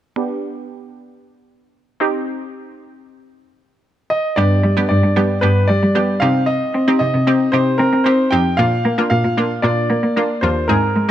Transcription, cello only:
0, 0, Header, 1, 2, 480
1, 0, Start_track
1, 0, Key_signature, -3, "minor"
1, 0, Tempo, 526316
1, 151, Time_signature, 4, 2, 24, 8
1, 10126, End_track
2, 0, Start_track
2, 0, Title_t, "Cello"
2, 0, Program_c, 0, 42
2, 3991, Note_on_c, 0, 43, 96
2, 4147, Note_off_c, 0, 43, 0
2, 4230, Note_on_c, 0, 55, 91
2, 4309, Note_off_c, 0, 55, 0
2, 4351, Note_on_c, 0, 55, 88
2, 4429, Note_off_c, 0, 55, 0
2, 4472, Note_on_c, 0, 43, 91
2, 4550, Note_off_c, 0, 43, 0
2, 4593, Note_on_c, 0, 43, 85
2, 4670, Note_off_c, 0, 43, 0
2, 4713, Note_on_c, 0, 55, 93
2, 4868, Note_off_c, 0, 55, 0
2, 4952, Note_on_c, 0, 43, 96
2, 5108, Note_off_c, 0, 43, 0
2, 5192, Note_on_c, 0, 55, 92
2, 5270, Note_off_c, 0, 55, 0
2, 5313, Note_on_c, 0, 55, 94
2, 5390, Note_off_c, 0, 55, 0
2, 5433, Note_on_c, 0, 55, 99
2, 5588, Note_off_c, 0, 55, 0
2, 5672, Note_on_c, 0, 48, 97
2, 5984, Note_off_c, 0, 48, 0
2, 6153, Note_on_c, 0, 60, 90
2, 6230, Note_off_c, 0, 60, 0
2, 6272, Note_on_c, 0, 60, 97
2, 6350, Note_off_c, 0, 60, 0
2, 6391, Note_on_c, 0, 48, 96
2, 6469, Note_off_c, 0, 48, 0
2, 6511, Note_on_c, 0, 48, 89
2, 6589, Note_off_c, 0, 48, 0
2, 6632, Note_on_c, 0, 60, 98
2, 6787, Note_off_c, 0, 60, 0
2, 6871, Note_on_c, 0, 48, 92
2, 7027, Note_off_c, 0, 48, 0
2, 7112, Note_on_c, 0, 60, 104
2, 7189, Note_off_c, 0, 60, 0
2, 7231, Note_on_c, 0, 60, 98
2, 7309, Note_off_c, 0, 60, 0
2, 7351, Note_on_c, 0, 60, 91
2, 7507, Note_off_c, 0, 60, 0
2, 7592, Note_on_c, 0, 41, 92
2, 7747, Note_off_c, 0, 41, 0
2, 7831, Note_on_c, 0, 46, 101
2, 7987, Note_off_c, 0, 46, 0
2, 8072, Note_on_c, 0, 58, 94
2, 8150, Note_off_c, 0, 58, 0
2, 8191, Note_on_c, 0, 58, 99
2, 8269, Note_off_c, 0, 58, 0
2, 8312, Note_on_c, 0, 46, 104
2, 8390, Note_off_c, 0, 46, 0
2, 8431, Note_on_c, 0, 46, 86
2, 8509, Note_off_c, 0, 46, 0
2, 8550, Note_on_c, 0, 58, 90
2, 8706, Note_off_c, 0, 58, 0
2, 8789, Note_on_c, 0, 46, 107
2, 8946, Note_off_c, 0, 46, 0
2, 9030, Note_on_c, 0, 58, 101
2, 9109, Note_off_c, 0, 58, 0
2, 9150, Note_on_c, 0, 58, 93
2, 9228, Note_off_c, 0, 58, 0
2, 9272, Note_on_c, 0, 58, 96
2, 9428, Note_off_c, 0, 58, 0
2, 9511, Note_on_c, 0, 39, 94
2, 9667, Note_off_c, 0, 39, 0
2, 9753, Note_on_c, 0, 44, 95
2, 9908, Note_off_c, 0, 44, 0
2, 9992, Note_on_c, 0, 56, 87
2, 10070, Note_off_c, 0, 56, 0
2, 10126, End_track
0, 0, End_of_file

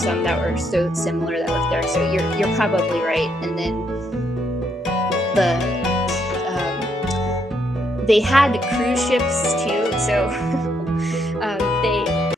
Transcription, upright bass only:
0, 0, Header, 1, 2, 480
1, 0, Start_track
1, 0, Tempo, 482315
1, 738, Time_signature, 7, 3, 24, 8
1, 12285, End_track
2, 0, Start_track
2, 0, Title_t, "Upright bass"
2, 0, Program_c, 0, 32
2, 0, Note_on_c, 0, 42, 79
2, 112, Note_off_c, 0, 42, 0
2, 259, Note_on_c, 0, 39, 95
2, 596, Note_off_c, 0, 39, 0
2, 737, Note_on_c, 0, 40, 79
2, 1244, Note_off_c, 0, 40, 0
2, 1470, Note_on_c, 0, 35, 85
2, 1805, Note_off_c, 0, 35, 0
2, 1949, Note_on_c, 0, 40, 93
2, 2285, Note_off_c, 0, 40, 0
2, 2424, Note_on_c, 0, 33, 76
2, 2931, Note_off_c, 0, 33, 0
2, 3146, Note_on_c, 0, 40, 68
2, 3484, Note_off_c, 0, 40, 0
2, 3634, Note_on_c, 0, 33, 87
2, 3970, Note_off_c, 0, 33, 0
2, 4114, Note_on_c, 0, 35, 77
2, 4619, Note_off_c, 0, 35, 0
2, 4840, Note_on_c, 0, 42, 83
2, 5174, Note_off_c, 0, 42, 0
2, 5324, Note_on_c, 0, 35, 86
2, 5657, Note_off_c, 0, 35, 0
2, 5800, Note_on_c, 0, 30, 79
2, 6303, Note_off_c, 0, 30, 0
2, 6526, Note_on_c, 0, 37, 70
2, 6859, Note_off_c, 0, 37, 0
2, 7004, Note_on_c, 0, 30, 89
2, 7337, Note_off_c, 0, 30, 0
2, 7474, Note_on_c, 0, 35, 93
2, 7978, Note_off_c, 0, 35, 0
2, 8194, Note_on_c, 0, 42, 91
2, 8529, Note_off_c, 0, 42, 0
2, 8675, Note_on_c, 0, 38, 96
2, 9009, Note_off_c, 0, 38, 0
2, 9149, Note_on_c, 0, 40, 75
2, 9652, Note_off_c, 0, 40, 0
2, 9869, Note_on_c, 0, 35, 80
2, 10204, Note_off_c, 0, 35, 0
2, 10353, Note_on_c, 0, 40, 82
2, 10685, Note_off_c, 0, 40, 0
2, 10827, Note_on_c, 0, 40, 83
2, 11328, Note_off_c, 0, 40, 0
2, 11545, Note_on_c, 0, 35, 89
2, 11878, Note_off_c, 0, 35, 0
2, 12030, Note_on_c, 0, 40, 81
2, 12285, Note_off_c, 0, 40, 0
2, 12285, End_track
0, 0, End_of_file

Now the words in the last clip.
some that were so similar that worked there. So you're you're probably right. And then the um, they had cruise ships too. So um, they